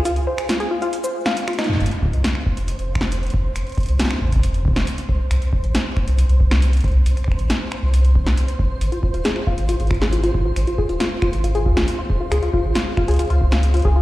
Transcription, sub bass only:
1.80 1.89 F1 loud
2.13 2.22 C2 medium
2.57 2.74 F1 medium
2.79 3.30 F1 medium
3.34 3.51 F1 medium
3.56 3.64 F1 loud
3.89 3.97 C2 medium
4.32 4.67 F1 medium
4.65 4.74 C2 medium
4.76 4.85 F1 medium
5.09 5.17 C2 medium
5.31 5.39 C2 loud
5.64 5.72 A1 medium
6.08 6.24 C2 medium
6.29 6.80 C2 medium
6.84 7.01 C2 medium
7.06 7.14 C2 loud
7.39 7.47 A1 medium
7.83 8.17 C2 medium
8.15 8.24 G1 medium
8.26 8.35 C2 medium
8.59 8.68 A1 medium
8.81 8.90 G#1 loud
9.14 9.23 D#1 medium
9.58 9.75 G#1 medium
9.80 10.30 G#1 medium
10.34 10.51 G#1 medium
10.56 10.65 G#1 loud
10.89 10.98 D#1 medium
11.33 11.67 G#1 medium
11.66 11.74 D#2 medium
11.77 11.85 G#1 medium
12.10 12.18 D#1 medium
12.32 12.40 C#2 loud
12.64 12.73 G#1 medium
13.08 13.25 C#2 medium
13.30 13.81 C#2 medium
13.85 14.02 C#2 medium

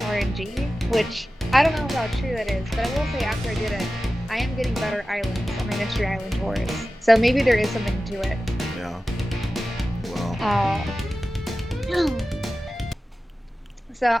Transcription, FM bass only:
0.00 0.20 A#1 medium
0.22 0.44 A#1 medium
0.57 0.79 A#1 medium
0.81 0.92 A#1 medium
0.94 1.04 D#2 loud
1.41 1.52 A#1 medium
1.53 1.64 A#1 medium
1.66 1.76 A#1 loud
1.77 1.88 A#1 medium
1.90 2.12 A#1 medium
2.13 2.35 A#1 medium
2.49 2.71 A#1 medium
2.72 2.95 C2 loud
2.96 3.19 D#2 loud
3.21 3.32 G2 loud
3.33 3.44 A#1 medium
3.44 3.56 A#1 medium
3.56 3.68 A#1 loud
3.68 3.79 A#1 medium
3.81 4.03 A#1 medium
4.04 4.27 A#1 medium
4.40 4.63 A#1 medium
4.64 4.75 A#1 medium
4.77 4.88 D#2 loud
5.24 5.35 A#1 medium
5.36 5.47 A#1 medium
5.48 5.59 A#1 loud
5.60 5.71 A#1 medium
5.73 5.95 A#1 loud
5.96 6.18 A#1 medium
6.32 6.55 A#1 medium
6.57 6.68 A#1 medium
6.69 6.80 D#2 medium
7.16 7.27 A#1 medium
7.28 7.39 A#1 medium
7.40 7.51 A#1 loud
7.52 7.63 A#1 medium
7.65 7.87 A#1 loud
7.88 8.10 A#1 medium
8.24 8.46 A#1 medium
8.48 8.59 A#1 medium
8.60 8.71 D#2 medium
9.08 9.19 A#1 medium
9.20 9.31 A#1 loud
9.32 9.43 A#1 loud
9.44 9.55 A#1 medium
9.56 9.78 A#1 medium
9.79 10.02 A#1 medium
10.16 10.38 A#1 medium
10.40 10.62 C2 medium
10.64 10.86 D#2 loud
10.88 10.99 G2 loud
10.99 11.11 D1 medium
11.11 11.23 D1 medium
11.23 11.35 D1 medium
11.36 11.47 D1 medium
11.49 11.59 D1 medium
11.59 11.71 D1 medium
11.71 11.83 A1 loud
11.83 12.06 D1 medium
12.08 12.19 D1 medium
12.20 12.31 D1 medium
12.32 12.43 G#1 medium
12.46 12.67 D1 medium
12.80 12.91 D1 medium

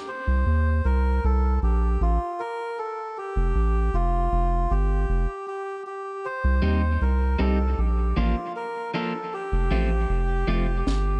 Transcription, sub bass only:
0.27 0.44 C2 medium
0.46 0.81 D#2 medium
0.85 1.20 C2 medium
1.24 1.59 C2 loud
1.62 1.97 A#1 loud
2.00 2.18 A1 loud
3.36 3.53 F1 medium
3.55 3.90 A1 medium
3.93 4.28 F1 medium
4.32 4.67 F1 medium
4.71 5.05 G1 loud
5.09 5.26 F1 medium
6.44 6.61 C2 medium
6.63 6.98 D#2 medium
7.01 7.36 C2 medium
7.40 7.75 C2 medium
7.78 8.13 A#1 medium
8.17 8.35 A1 loud
9.52 9.69 F1 loud
9.71 10.06 A1 medium
10.09 10.44 F1 medium
10.47 10.83 F1 loud
10.86 11.20 G1 loud

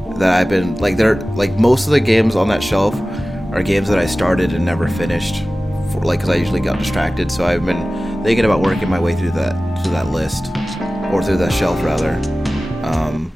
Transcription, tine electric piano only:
0.06 2.39 A3 medium
0.06 2.40 A#3 medium
0.06 2.40 D4 medium
0.06 2.41 F4 medium
2.44 3.82 A3 medium
2.44 3.83 A#3 medium
2.44 3.83 D4 medium
2.44 3.84 F4 medium
3.87 6.20 G3 medium
3.87 6.21 A#3 medium
3.87 6.21 D4 medium
3.87 6.22 D#4 medium
6.25 7.63 G3 medium
6.25 7.64 A#3 medium
6.25 7.64 D4 medium
6.25 7.65 D#4 medium
7.68 10.01 G3 medium
7.68 10.02 A3 medium
7.68 10.02 C4 medium
7.68 10.03 D#4 medium
10.80 10.97 G3 medium
10.80 10.97 A3 medium
10.80 10.97 C4 medium
10.80 10.98 D#4 medium
11.02 11.45 G3 medium
11.02 11.45 A3 medium
11.02 11.45 C4 medium
11.02 11.45 D#4 medium
11.49 13.18 C4 medium
11.49 13.18 D4 medium
11.49 13.18 F4 medium
11.49 13.18 G4 loud

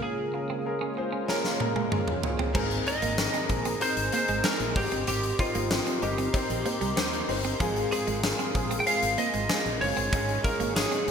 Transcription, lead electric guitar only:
0.03 0.93 G#4 medium
2.88 3.82 D#5 loud
3.82 4.13 C5 loud
4.14 4.46 C5 medium
4.45 4.76 A#4 medium
4.77 5.07 G4 medium
5.08 5.37 G4 medium
5.40 6.05 F4 medium
6.03 7.25 G4 medium
7.93 8.76 G#4 loud
8.80 8.86 G5 medium
8.87 9.19 F5 loud
9.18 9.81 D#5 loud
9.81 10.46 C#5 loud
10.44 10.74 A#4 medium
10.76 11.11 G#4 medium

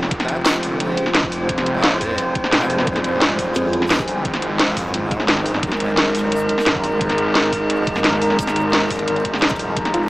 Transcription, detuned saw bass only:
0.00 0.79 F1 loud
0.80 0.96 F1 loud
1.15 1.48 F1 medium
1.49 1.99 F1 loud
2.01 2.17 F2 medium
2.18 3.55 F1 loud
4.08 4.24 G1 loud
4.25 4.75 G#1 loud
4.77 4.93 G#1 loud
4.94 6.30 G#1 loud
6.32 6.48 G#1 medium
6.66 6.99 G#1 medium
7.01 7.51 G#1 loud
7.52 7.68 G#1 medium
7.70 9.06 G#1 medium
9.08 9.58 G#1 loud
9.59 9.75 D#1 loud
9.77 10.08 F1 loud

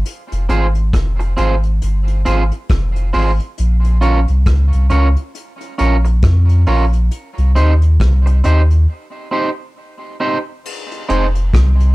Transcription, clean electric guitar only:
0.49 0.66 C4 medium
0.49 0.66 F4 medium
0.49 0.66 G#4 medium
0.49 0.66 C5 medium
1.19 muted clean electric guitar stroke soft
1.37 1.53 C4 medium
1.37 1.54 F4 medium
1.37 1.54 G#4 medium
1.37 1.54 C5 medium
2.25 2.42 C4 medium
2.25 2.42 F4 medium
2.25 2.42 G#4 medium
2.25 2.43 C5 medium
3.13 3.30 C4 medium
3.13 3.30 F4 medium
3.13 3.31 G#4 medium
3.13 3.31 C5 medium
4.01 4.18 C#4 medium
4.01 4.18 F4 medium
4.01 4.19 A#4 medium
4.01 4.19 C#5 medium
4.90 5.07 C#4 medium
4.90 5.07 F4 medium
4.90 5.07 A#4 medium
4.90 5.07 C#5 medium
5.78 5.95 C#4 medium
5.78 5.95 F4 medium
5.78 5.95 A#4 medium
5.78 5.96 C#5 medium
6.05 muted clean electric guitar stroke soft
6.67 6.84 C#4 medium
6.67 6.84 F4 medium
6.67 6.84 A#4 medium
6.67 6.84 C#5 medium
7.55 7.72 C4 medium
7.55 7.72 D#4 medium
7.55 7.73 G4 medium
7.55 7.73 C5 medium
8.26 muted clean electric guitar stroke soft
8.44 8.60 C4 medium
8.44 8.61 D#4 medium
8.44 8.61 G4 medium
8.44 8.61 C5 medium
9.31 9.48 C4 medium
9.31 9.49 D#4 medium
9.31 9.49 G4 medium
9.31 9.49 C5 medium
10.20 10.37 C4 medium
10.20 10.37 D#4 medium
10.20 10.37 G4 medium
10.20 10.37 C5 medium
11.09 11.25 C4 medium
11.09 11.25 D#4 loud
11.09 11.26 G#4 loud
11.09 11.26 C5 loud

